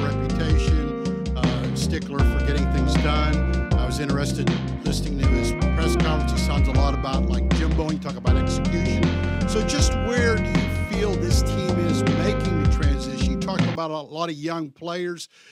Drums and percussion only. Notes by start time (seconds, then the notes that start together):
0.12 closed hi-hat
0.29 closed hi-hat, high conga
0.50 kick, closed hi-hat, high conga
0.67 kick, closed hi-hat, high conga
1.05 closed hi-hat, high conga
1.26 closed hi-hat, high conga
1.44 snare, closed hi-hat, high conga
1.64 snare, closed hi-hat
1.82 closed hi-hat, high conga
2.02 closed hi-hat, high conga
2.19 kick, closed hi-hat, high conga
2.40 closed hi-hat
2.58 closed hi-hat, high conga
2.78 closed hi-hat, high conga
2.95 snare, closed hi-hat, high conga
3.16 snare, closed hi-hat
3.33 closed hi-hat, high conga
3.53 closed hi-hat, high conga
3.71 kick, closed hi-hat, high conga
4.09 closed hi-hat, high conga
4.30 closed hi-hat, high conga
4.47 snare, closed hi-hat, high conga
4.68 closed hi-hat
4.86 closed hi-hat, high conga
5.06 closed hi-hat, high conga
5.23 kick, closed hi-hat, high conga
5.44 closed hi-hat
5.62 closed hi-hat, high conga
5.82 closed hi-hat, high conga
6.00 snare, closed hi-hat, high conga
6.20 closed hi-hat
6.38 closed hi-hat, high conga
6.57 kick, closed hi-hat, high conga
6.75 kick, closed hi-hat, high conga
7.13 closed hi-hat, high conga
7.34 closed hi-hat, high conga
7.51 snare, closed hi-hat, high conga
7.72 snare, closed hi-hat
7.89 closed hi-hat, high conga
8.09 closed hi-hat, high conga
8.27 kick, closed hi-hat, high conga
8.47 closed hi-hat
8.65 closed hi-hat, high conga
8.86 closed hi-hat, high conga
9.03 snare, closed hi-hat, high conga
9.24 snare, closed hi-hat
9.41 closed hi-hat, high conga
9.61 closed hi-hat, high conga
9.79 kick, closed hi-hat, high conga
10.17 closed hi-hat, high conga
10.37 closed hi-hat, high conga
10.55 snare, closed hi-hat, high conga
10.75 closed hi-hat
10.93 closed hi-hat, high conga
11.13 closed hi-hat, high conga
11.31 kick, closed hi-hat, high conga
11.51 closed hi-hat
11.69 closed hi-hat, high conga
11.89 closed hi-hat, high conga
12.07 snare, closed hi-hat, high conga
12.27 snare, closed hi-hat
12.45 closed hi-hat, high conga
12.65 kick, closed hi-hat, high conga
12.83 kick, closed hi-hat, high conga
13.03 closed hi-hat
13.21 kick, closed hi-hat, high conga
13.42 closed hi-hat, high conga
13.59 snare, closed hi-hat, high tom, high conga